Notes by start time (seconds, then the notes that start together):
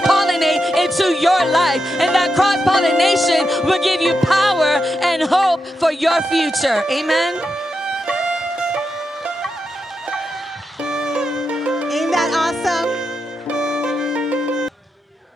Already playing: G3 G4 A#4
0.01 F3 F5, high woodblock
0.56 F5
0.73 D5, high woodblock, low woodblock
0.81 D5
0.89 D5
0.97 D5
1.04 D5
1.11 D5
1.24 D5
1.34 D5
1.39 C3 A#4 C5, high woodblock
1.57 G3 C5
1.74 C4
1.91 D4
2.07 G4 F5, high woodblock, low woodblock
2.42 G5
2.73 F3 F5, high woodblock
3.23 F5
3.40 D5, high woodblock, low woodblock
3.80 C5
4.04 C3 C5, high woodblock
4.12 C5
4.21 C5
4.27 C5
4.36 C5
4.42 C5
4.51 C5
4.60 C5
4.75 F5, high woodblock, low woodblock
5.43 high woodblock
6.10 G5, high woodblock, low woodblock
6.19 G5
6.25 G5
6.31 G5
6.39 G5
6.47 G5
6.53 G5
6.60 F5 G5
6.76 D5, high woodblock
7.09 C5
7.24 C5
7.35 F5
7.41 D5, high woodblock, low woodblock
7.73 G5
8.06 F5, high woodblock
8.58 F5
8.74 D5, high woodblock, low woodblock
9.25 F5
9.42 G5, high woodblock
9.50 A#5
9.58 G5
9.66 A#5
9.75 G5
9.82 A#5
9.91 G5
9.97 A#5
10.07 G5
10.13 high woodblock, low woodblock
10.79 D3 D5
11.14 C5
11.49 A#4
11.66 C5
11.81 D5
12.09 C5
12.14 A#2 A#4
12.68 C5
12.83 C5
13.46 D3 D5
13.51 D5
13.84 C5
13.88 D5
13.97 C5
14.15 A#4
14.32 C5
14.48 C5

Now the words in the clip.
pollinate into your life. And that cross pollination will give you power and hope for your future. Amen. Ain't that awesome?